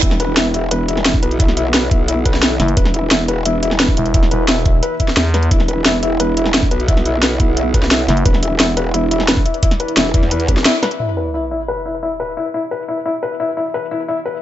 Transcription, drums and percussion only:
0.03 kick loud
0.03 closed hi-hat medium
0.11 snare soft
0.20 closed hi-hat medium
0.37 snare loud
0.37 closed hi-hat medium
0.54 closed hi-hat medium
0.71 closed hi-hat loud
0.88 closed hi-hat medium
0.97 snare soft
1.06 snare loud
1.06 closed hi-hat loud
1.14 kick loud
1.23 closed hi-hat medium
1.31 closed hi-hat soft
1.40 kick loud
1.40 closed hi-hat loud
1.48 snare soft
1.57 closed hi-hat medium
1.74 snare loud
1.74 closed hi-hat medium
1.91 kick loud
1.91 closed hi-hat medium
2.08 closed hi-hat medium
2.25 kick medium
2.25 closed hi-hat medium
2.34 snare soft
2.43 snare loud
2.43 closed hi-hat medium
2.60 snare medium
2.60 closed hi-hat medium
2.68 closed hi-hat soft
2.77 kick loud
2.77 closed hi-hat medium
2.85 snare soft
2.94 closed hi-hat medium
3.11 snare loud
3.11 closed hi-hat medium
3.28 closed hi-hat medium
3.46 closed hi-hat medium
3.63 closed hi-hat medium
3.71 snare medium
3.80 snare loud
3.80 closed hi-hat medium
3.88 kick loud
3.97 closed hi-hat medium
4.06 closed hi-hat soft
4.14 kick loud
4.14 closed hi-hat medium
4.23 snare soft
4.31 closed hi-hat medium
4.48 snare loud
4.48 closed hi-hat medium
4.66 kick loud
4.66 closed hi-hat medium
4.83 closed hi-hat medium
5.00 kick medium
5.00 closed hi-hat medium
5.08 snare soft
5.17 snare loud
5.17 closed hi-hat medium
5.34 snare medium
5.34 closed hi-hat medium
5.43 closed hi-hat soft
5.51 kick loud
5.51 closed hi-hat medium
5.60 snare soft
5.68 closed hi-hat medium
5.86 snare loud
5.86 closed hi-hat medium
6.03 closed hi-hat medium
6.20 closed hi-hat medium
6.37 closed hi-hat medium
6.46 snare soft
6.54 snare loud
6.54 closed hi-hat medium
6.63 kick loud
6.71 closed hi-hat medium
6.80 closed hi-hat soft
6.88 kick loud
6.88 closed hi-hat medium
6.97 snare soft
7.05 closed hi-hat medium
7.23 snare loud
7.23 closed hi-hat medium
7.40 kick loud
7.40 closed hi-hat medium
7.57 closed hi-hat medium
7.74 kick medium
7.74 closed hi-hat medium
7.83 snare soft
7.91 snare loud
7.91 closed hi-hat medium
8.08 snare medium
8.08 closed hi-hat medium
8.17 closed hi-hat soft
8.26 kick loud
8.26 closed hi-hat medium
8.34 snare soft
8.43 closed hi-hat medium
8.60 snare loud
8.60 closed hi-hat medium
8.77 closed hi-hat medium
8.94 closed hi-hat medium
9.11 closed hi-hat medium
9.20 snare soft
9.28 snare loud
9.28 closed hi-hat loud
9.37 kick loud
9.46 closed hi-hat medium
9.54 closed hi-hat soft
9.63 kick loud
9.63 closed hi-hat loud
9.71 snare soft
9.71 closed hi-hat soft
9.80 closed hi-hat medium
9.88 closed hi-hat soft
9.97 snare loud
9.97 closed hi-hat medium
10.14 kick loud
10.14 closed hi-hat medium
10.23 snare soft
10.31 closed hi-hat loud
10.40 closed hi-hat soft
10.48 kick medium
10.48 closed hi-hat medium
10.57 snare soft
10.65 snare loud
10.65 closed hi-hat loud
10.83 snare medium
10.83 closed hi-hat medium
10.91 closed hi-hat soft

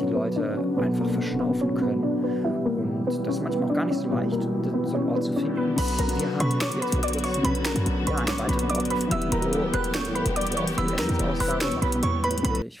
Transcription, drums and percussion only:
5.78 closed hi-hat medium
5.78 crash loud
5.88 closed hi-hat medium
5.99 closed hi-hat loud
6.09 closed hi-hat medium
6.19 closed hi-hat medium
6.40 closed hi-hat medium
6.51 closed hi-hat medium
6.61 finger snap loud
6.61 snare loud
6.61 closed hi-hat medium
6.72 closed hi-hat medium
6.82 closed hi-hat medium
6.92 closed hi-hat medium
7.03 closed hi-hat medium
7.08 closed hi-hat medium
7.13 closed hi-hat medium
7.19 closed hi-hat soft
7.24 closed hi-hat medium
7.34 closed hi-hat medium
7.45 closed hi-hat medium
7.55 closed hi-hat medium
7.65 finger snap medium
7.65 snare loud
7.65 closed hi-hat medium
7.76 closed hi-hat medium
7.86 closed hi-hat medium
8.07 closed hi-hat medium
8.17 closed hi-hat medium
8.27 finger snap loud
8.27 snare loud
8.27 closed hi-hat medium
8.38 closed hi-hat medium
8.49 closed hi-hat medium
8.59 closed hi-hat medium
8.70 closed hi-hat medium
8.75 closed hi-hat medium
8.80 closed hi-hat medium
8.85 closed hi-hat soft
8.90 closed hi-hat medium
9.01 closed hi-hat medium
9.11 closed hi-hat medium
9.22 closed hi-hat medium
9.32 closed hi-hat medium
9.42 closed hi-hat medium
9.53 closed hi-hat medium
9.74 closed hi-hat medium
9.84 closed hi-hat medium
9.94 finger snap loud
9.94 snare loud
9.94 closed hi-hat medium
10.05 closed hi-hat medium
10.16 closed hi-hat medium
10.26 closed hi-hat medium
10.36 closed hi-hat medium
10.41 closed hi-hat medium
10.47 closed hi-hat medium
10.52 closed hi-hat soft
10.57 closed hi-hat medium
10.67 closed hi-hat medium
10.78 closed hi-hat medium
10.88 closed hi-hat medium
10.98 finger snap medium
10.98 snare loud
10.98 closed hi-hat loud
11.09 closed hi-hat medium
11.19 closed hi-hat medium
11.40 open hi-hat medium
11.51 closed hi-hat medium
11.61 finger snap loud
11.61 snare loud
11.61 closed hi-hat medium
11.72 closed hi-hat medium
11.82 closed hi-hat medium
11.92 closed hi-hat loud
12.03 closed hi-hat medium
12.24 closed hi-hat soft
12.31 closed hi-hat medium
12.38 closed hi-hat medium
12.45 closed hi-hat loud
12.55 closed hi-hat medium

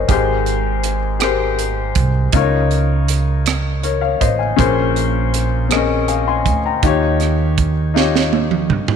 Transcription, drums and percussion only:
0.09 kick medium
0.09 closed hi-hat medium
0.46 closed hi-hat soft
0.84 closed hi-hat medium
1.20 cross-stick medium
1.20 closed hi-hat medium
1.59 closed hi-hat soft
1.95 kick medium
1.95 closed hi-hat medium
2.33 kick medium
2.33 closed hi-hat medium
2.71 closed hi-hat soft
3.08 closed hi-hat medium
3.46 cross-stick medium
3.46 closed hi-hat medium
3.83 closed hi-hat soft
4.21 kick medium
4.21 closed hi-hat medium
4.59 kick medium
4.59 closed hi-hat medium
4.96 closed hi-hat soft
5.34 closed hi-hat medium
5.71 cross-stick medium
5.71 closed hi-hat medium
6.08 closed hi-hat soft
6.46 kick medium
6.46 closed hi-hat soft
6.83 kick medium
6.83 closed hi-hat medium
7.20 cross-stick soft
7.20 closed hi-hat soft
7.58 kick medium
7.58 closed hi-hat medium
7.96 snare soft
8.15 snare soft
8.33 high tom medium
8.51 mid tom soft
8.70 mid tom medium
8.88 floor tom medium

